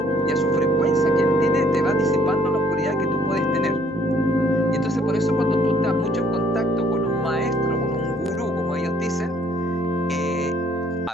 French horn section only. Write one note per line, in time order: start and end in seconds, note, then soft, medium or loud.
0.03 1.90 A#4 medium
1.92 2.91 A4 medium
2.92 3.77 G4 medium
3.94 5.00 C4 medium
5.02 6.03 A4 medium
6.05 8.13 G4 medium
8.16 9.26 G4 medium
9.29 11.08 F4 soft